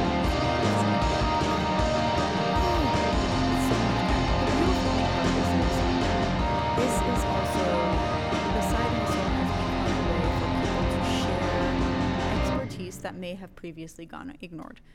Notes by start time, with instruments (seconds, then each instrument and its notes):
0.04 picked electric bass D2, overdriven electric guitar F3 A3 C4 F4, crash
0.24 picked electric bass D#2, overdriven electric guitar D#3 G3 A#3 D#4, kick, crash
0.42 picked electric bass D#2, overdriven electric guitar D#3 G3 A#3 D#4, crash
0.61 picked electric bass G#2, overdriven electric guitar D#3 G3 A#3 D#4, snare, crash
0.81 overdriven electric guitar D#3 G3 A#3 D#4, crash
1.00 picked electric bass D#2, overdriven electric guitar D#3 G3 A#3 D#4, kick, crash
1.19 picked electric bass D#2, overdriven electric guitar D#3 G3 A#3 D#4, kick, crash
1.38 picked electric bass D#2, overdriven electric guitar D#3 G3 A#3 D#4, snare, crash
1.57 overdriven electric guitar D#3 G3 A#3 D#4, crash
1.77 picked electric bass D#2, overdriven electric guitar D#3 G3 A#3 D#4, kick, crash
1.95 overdriven electric guitar D#3 G3 A#3 D#4, crash
2.15 picked electric bass D#2, overdriven electric guitar D#3 G3 A#3 D#4, snare, crash
2.35 picked electric bass D#3, overdriven electric guitar D#3 G3 A#3 D#4, crash
2.54 picked electric bass D#2, overdriven electric guitar D#3 G3 A#3 D#4, kick, crash
2.74 overdriven electric guitar D#3 G3 A#3 D#4, kick, crash
2.93 picked electric bass D#2, overdriven electric guitar D#3 G3 A#3 D#4, snare, crash
3.12 picked electric bass F1, overdriven electric guitar F2 C3 F3 G#3 C4, kick, crash
3.31 picked electric bass F1, overdriven electric guitar F2 C3 F3 G#3 C4, crash
3.50 picked electric bass F1, overdriven electric guitar F2 C3 F3 G#3 C4, crash
3.69 picked electric bass A#1, overdriven electric guitar F2 C3 F3 G#3 C4, snare, crash
3.89 overdriven electric guitar F2 C3 F3 G#3 C4, crash
4.08 picked electric bass F1, overdriven electric guitar F2 C3 F3 G#3 C4, kick, crash
4.27 picked electric bass F1, overdriven electric guitar F2 C3 F3 G#3 C4, kick, crash
4.46 picked electric bass F1, overdriven electric guitar F2 C3 F3 G#3 C4, snare, crash
4.66 picked electric bass F1, overdriven electric guitar F2 C3 F3 A3 C4, kick, crash
4.84 picked electric bass F1, overdriven electric guitar F2 C3 F3 A3 C4, crash
5.03 overdriven electric guitar F2 C3 F3 A3 C4, crash
5.23 picked electric bass F1, overdriven electric guitar F2 C3 F3 A3 C4, snare, crash
5.42 overdriven electric guitar F2 C3 F3 A3 C4, picked electric bass F2, crash
5.61 picked electric bass F1, overdriven electric guitar F2 C3 F3 A3 C4, kick, crash
5.79 overdriven electric guitar F2 C3 F3 A3 C4, kick, crash
6.00 picked electric bass F1, overdriven electric guitar F2 C3 F3 A3 C4, snare, crash
6.19 picked electric bass F1, overdriven electric guitar F2 C3 F3 A3 C4, snare
6.38 picked electric bass D#2, overdriven electric guitar D#3 G3 A#3 D#4, kick, open hi-hat
6.57 picked electric bass D#2, overdriven electric guitar D#3 G3 A#3 D#4
6.76 picked electric bass D#2, overdriven electric guitar D#3 G3 A#3 D#4, snare, open hi-hat
6.96 picked electric bass D#2, overdriven electric guitar D#3 G3 A#3 D#4, kick
7.16 picked electric bass D#2, overdriven electric guitar D#3 G3 A#3 D#4, kick, open hi-hat
7.35 picked electric bass D#2, overdriven electric guitar D#3 G3 A#3 D#4
7.53 picked electric bass D#2, overdriven electric guitar D#3 G3 A#3 D#4, snare, open hi-hat
7.72 picked electric bass D#2, overdriven electric guitar D#3 G3 A#3 D#4
7.92 picked electric bass D#2, overdriven electric guitar D#3 G3 A#3 D#4, kick, open hi-hat
8.11 picked electric bass D#2, overdriven electric guitar D#3 G3 A#3 D#4
8.31 picked electric bass D#2, overdriven electric guitar D#3 G3 A#3 D#4, snare, open hi-hat
8.50 picked electric bass D#2, overdriven electric guitar D#3 G3 A#3 D#4, kick
8.68 picked electric bass D#2, overdriven electric guitar D#3 G3 A#3 D#4, kick, open hi-hat
8.88 picked electric bass D#2, overdriven electric guitar D#3 G3 A#3 D#4
9.07 picked electric bass D#2, overdriven electric guitar D#3 G3 A#3 D#4, snare, open hi-hat
9.26 picked electric bass F1, overdriven electric guitar F2 C3 F3 G#3 C4, kick
9.45 picked electric bass F1, overdriven electric guitar F2 C3 F3 G#3 C4, open hi-hat
9.65 picked electric bass F1, overdriven electric guitar F2 C3 F3 G#3 C4
9.84 picked electric bass F1, overdriven electric guitar F2 C3 F3 G#3 C4, snare, open hi-hat
10.03 picked electric bass F1, overdriven electric guitar F2 C3 F3 G#3 C4, kick
10.22 picked electric bass F1, overdriven electric guitar F2 C3 F3 G#3 C4, kick, open hi-hat
10.42 picked electric bass F1, overdriven electric guitar F2 C3 F3 G#3 C4
10.61 picked electric bass F1, overdriven electric guitar F2 C3 F3 G#3 C4, snare, open hi-hat
10.80 picked electric bass F1, overdriven electric guitar F2 C3 F3 A3 C4, kick
10.98 picked electric bass F1, overdriven electric guitar F2 C3 F3 A3 C4
11.02 snare
11.18 picked electric bass F1, overdriven electric guitar F2 C3 F3 A3 C4, snare
11.39 picked electric bass F1, overdriven electric guitar F2 C3 F3 A3 C4, snare
11.58 picked electric bass F1, overdriven electric guitar F2 C3 F3 A3 C4, snare
11.76 picked electric bass F1, overdriven electric guitar F2 C3 F3 A3 C4, kick, snare
11.96 picked electric bass F1, overdriven electric guitar F2 C3 F3 A3 C4, snare
12.13 overdriven electric guitar F2 C3 F3 A3 C4
12.18 picked electric bass F1, snare
12.34 picked electric bass C2, overdriven electric guitar C3 G3 C4 D#4, kick, crash